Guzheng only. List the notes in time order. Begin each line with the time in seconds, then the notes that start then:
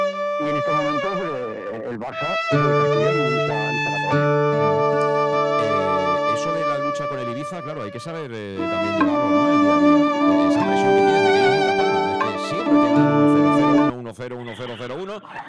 Already playing: G3
2.52 D3
4.11 D3
4.52 A3
4.92 D4
5.32 E4
5.73 A4
10.60 G3
11.02 D4
11.40 G4
11.79 A4
12.96 D3
13.37 A3
13.77 D4